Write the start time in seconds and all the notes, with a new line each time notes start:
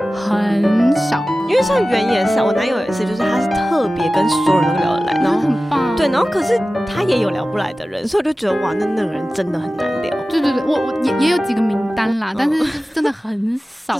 Already playing: E4
0.00 G3 C5
0.32 F#3
0.49 E3
0.63 F#3 D4 D5
0.79 E5
0.95 D3 F#5
1.12 A5
1.27 E3 B5
1.58 F#3 A5
1.76 F#5
1.92 G3 D4 G5
2.09 F#5
2.24 A3 E5
2.55 B3 D5
2.88 F#3
3.20 G3 D#4 D#5
3.36 F5
3.51 G5
3.84 F3
4.00 G#5
4.14 D#3 A#5
4.32 C6
4.46 D3 F4 A#5
4.63 G5
4.77 F3 G#5
5.11 D#3 G5
5.43 D3
5.75 F3 F4 A#4
6.08 C5
6.25 D#5
6.41 G3 F5
6.59 G#3
6.75 G3 D5
6.95 B2
7.11 C3 C4 D#4 C5
8.50 C4 G#4
8.67 D#4
8.81 G4
8.98 D#4
9.14 C4
9.31 G4
9.47 D#4
9.64 G4
9.79 B3 D#5
9.95 F4
10.11 G4 D5
10.29 F4
10.43 C4 C5
10.61 D#4
10.75 G4 C5
10.92 D#4
11.07 G3 A#4
11.24 A#3
11.39 G4
11.56 A#3
11.73 G3
11.89 G4
12.05 A#3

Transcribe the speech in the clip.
很少，因为像袁也是啊，我男友也是，就是他是特别跟所有人都聊得来，然后很棒。对，然后可是他也有聊不来的人， 所以我就觉得哇，那那个人真的很难聊。对对对，我我也也有几个名单啦，但是真的很少啦。